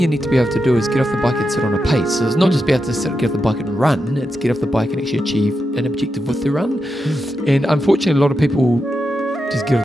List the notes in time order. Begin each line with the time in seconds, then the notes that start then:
Already playing: C#3 G#4
0.21 C#4 A#4
0.48 G#4
0.63 C#4
0.74 G#3 G#4
0.90 G#4
1.18 C#4
1.30 G#4
1.57 C#4
1.83 F4 A#4
1.87 A#3
2.02 C#4
2.28 G#4
2.40 F#4
2.44 F4
2.56 C#4
2.69 A#4
2.96 G#3 D#4
3.24 G#4
3.39 C#4
3.67 G#4
3.95 A#3
4.07 C#4
4.35 G#4
4.63 C#4
4.90 G#4
5.05 C#4
5.19 G#3
5.33 G#4
5.60 C#4
5.73 G#4
6.01 C#4
6.29 A#3 A#4
6.43 C#4
6.71 G#4
6.99 C#4
7.11 A#4
7.38 G#3 D#4
7.66 G#4
7.82 C#4
8.09 G#4
8.37 A#3
8.50 C#4
8.82 C#5
8.92 G#4
9.19 C#4
9.35 D#5 F5
9.48 G#4
9.63 F5
9.75 C#4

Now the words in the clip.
you need to be able to do is get off the bike and sit on a pace. So it's not mm. just be able to sit, get off the bike and run, it's get off the bike and actually achieve an objective with the run. Mm. And unfortunately, a lot of people just get a